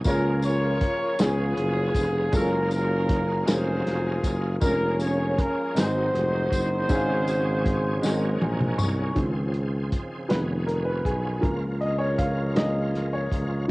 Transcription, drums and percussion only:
0.04 kick, closed hi-hat, tambourine
0.43 closed hi-hat, tambourine
0.81 kick, closed hi-hat
1.19 snare, closed hi-hat, tambourine
1.57 closed hi-hat
1.95 kick, closed hi-hat, tambourine
2.33 kick, closed hi-hat, tambourine
2.71 closed hi-hat, tambourine
3.09 kick, closed hi-hat
3.48 snare, closed hi-hat, tambourine
3.87 snare, closed hi-hat
4.24 kick, closed hi-hat, tambourine
4.61 kick, closed hi-hat, tambourine
5.00 closed hi-hat, tambourine
5.38 kick, closed hi-hat
5.76 snare, closed hi-hat, tambourine
6.15 closed hi-hat
6.52 kick, closed hi-hat, tambourine
6.89 kick, closed hi-hat, tambourine
7.28 closed hi-hat, tambourine
7.66 kick, closed hi-hat
8.03 snare, tambourine
8.42 high tom
8.60 mid tom
8.79 mid tom, tambourine
9.16 kick, closed hi-hat
9.54 closed hi-hat
9.92 kick, closed hi-hat
10.30 snare, closed hi-hat
10.68 closed hi-hat
11.05 kick, closed hi-hat
11.43 kick, closed hi-hat
11.82 closed hi-hat
12.19 kick, closed hi-hat
12.56 snare, closed hi-hat
12.95 snare, closed hi-hat
13.32 kick, closed hi-hat

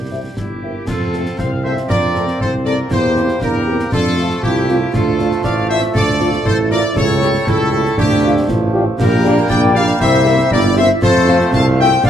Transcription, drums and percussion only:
0.37 concert bass drum, snare
0.87 concert bass drum, snare, crash
1.13 snare
1.26 snare
1.39 concert bass drum, snare
1.77 snare
1.90 concert bass drum, snare
2.15 snare
2.28 snare
2.40 concert bass drum
2.66 snare
2.91 concert bass drum, snare, crash
3.16 snare
3.29 snare
3.41 concert bass drum, snare
3.79 snare
3.92 concert bass drum, snare
4.18 snare
4.30 snare
4.43 concert bass drum
4.69 snare
4.94 concert bass drum, snare, crash
5.19 snare
5.32 snare
5.44 concert bass drum, snare
5.82 snare
5.95 concert bass drum, snare
6.20 snare
6.33 snare
6.45 concert bass drum
6.71 snare
6.96 concert bass drum, snare, crash
7.22 snare
7.34 snare
7.47 concert bass drum, snare
7.85 snare
7.98 concert bass drum, snare
8.49 concert bass drum, snare
9.00 concert bass drum, snare, crash
9.25 snare
9.37 snare
9.50 concert bass drum, snare
9.88 snare
10.00 concert bass drum, snare
10.26 snare
10.39 snare
10.51 concert bass drum
10.77 snare
11.02 concert bass drum, snare, crash
11.27 snare
11.41 snare
11.53 concert bass drum, snare
11.92 snare
12.04 concert bass drum, snare

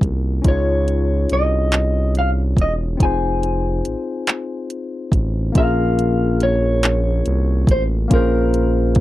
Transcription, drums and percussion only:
0.01 kick, closed hi-hat
0.44 kick, closed hi-hat
0.88 closed hi-hat
1.29 closed hi-hat
1.72 clap, closed hi-hat
2.15 closed hi-hat
2.57 kick, closed hi-hat
3.00 kick, closed hi-hat
3.43 closed hi-hat
3.85 closed hi-hat
4.27 clap, closed hi-hat
4.70 closed hi-hat
5.12 kick, closed hi-hat
5.55 kick, closed hi-hat
5.99 closed hi-hat
6.40 closed hi-hat
6.83 clap, closed hi-hat
7.26 closed hi-hat
7.67 kick, closed hi-hat
8.11 kick, closed hi-hat
8.54 closed hi-hat
8.95 kick, closed hi-hat

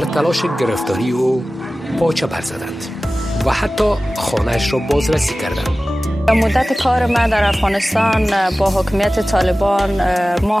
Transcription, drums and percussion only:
3.03 kick, closed hi-hat, crash
3.41 kick, closed hi-hat
3.78 snare, closed hi-hat
4.16 closed hi-hat
4.37 kick
4.53 closed hi-hat
4.91 kick, closed hi-hat
5.13 kick
5.28 snare, closed hi-hat
5.66 kick, closed hi-hat
6.03 closed hi-hat
6.42 closed hi-hat
6.79 snare, closed hi-hat
7.16 kick, closed hi-hat
7.54 kick, closed hi-hat
7.91 closed hi-hat
8.13 kick
8.28 snare, closed hi-hat
8.66 open hi-hat
9.03 kick, closed hi-hat
9.41 kick, closed hi-hat
9.79 snare, closed hi-hat
10.16 closed hi-hat
10.37 kick

